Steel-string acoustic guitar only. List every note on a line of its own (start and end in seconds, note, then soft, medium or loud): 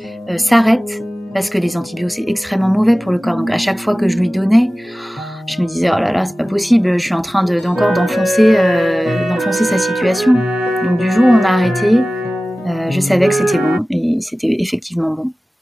0.00 2.59 G#2 medium
0.00 0.66 G#3 medium
0.00 0.35 B3 soft
0.00 0.99 D#4 medium
0.37 1.63 B3 soft
0.66 1.31 G#3 medium
1.00 1.95 D#4 medium
1.31 2.56 G#3 medium
1.64 2.60 B3 soft
1.96 2.60 D#4 medium
2.27 2.55 B4 soft
2.59 5.13 A#2 medium
2.92 4.18 C#4 soft
3.24 3.87 A#3 medium
3.56 4.52 F4 soft
3.87 5.13 A#3 medium
4.20 5.13 C#4 soft
4.53 5.14 F4 medium
4.85 5.17 G#4 soft
5.16 7.70 D#3 medium
5.50 6.78 D#4 medium
5.81 6.44 G3 soft
6.13 7.10 F4 soft
6.46 7.71 G3 soft
6.79 7.71 D#4 soft
7.12 7.72 F4 soft
7.42 7.59 G#4 soft
7.59 7.75 A#4 soft
7.74 9.04 B2 medium
7.74 8.39 F#3 medium
7.74 9.34 D#4 medium
7.74 8.41 F#4 medium
7.74 8.09 B4 medium
8.09 8.72 B4 medium
8.40 9.68 F#3 medium
8.40 9.35 F#4 medium
8.73 10.28 B4 medium
9.05 10.28 B2 medium
9.35 9.54 D#4 medium
9.54 10.32 F#4 soft
9.68 10.98 F#3 medium
10.01 10.29 D#4 medium
10.33 11.60 B2 medium
10.66 11.29 B4 medium
10.98 12.24 F#3 medium
10.98 11.93 F#4 medium
11.30 12.85 B4 medium
11.62 12.85 B2 medium
11.93 13.24 F#4 medium
12.25 13.50 F#3 medium
12.58 12.84 D#4 medium
12.88 13.51 C#3 medium
13.21 13.80 G#4 medium
13.51 13.80 F#3 medium
13.51 13.80 F#4 medium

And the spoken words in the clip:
euh, s'arrêtent parce que les antibiotiques c'est extrêmement mauvais pour le corps. Donc à chaque fois que je lui donnais, je me disais oh là là c'est pas possible, je suis en train de, d'encore d'enfoncer euh, d'enfoncer sa situation. Donc du jour où on a arrêté, euh, je savais que c'était bon et c'était effectivement bon.